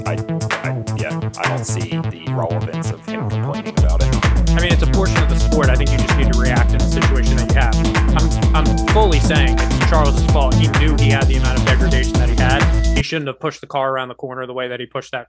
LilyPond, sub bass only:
\new Staff \with { instrumentName = "Sub bass" } { \clef bass \time 4/4 \key a \minor \tempo 4 = 129 r1 | r1 | r8 a,,16 r8 a,,16 a,,16 r8. a,,16 r8. a,,16 r16 | r8 a,,16 r8 a,,16 a,,16 r8. a,,16 r8. a,,16 r16 |
r8 a,,16 r8 a,,16 a,,16 r8. a,,16 r8. a,,16 r16 | r8 a,,16 r8 a,,16 a,,16 r8. a,16 r8. a,16 r16 | r8 a,,16 r8 a,,16 a,,16 r8. a,,16 r8. a,,16 r16 | }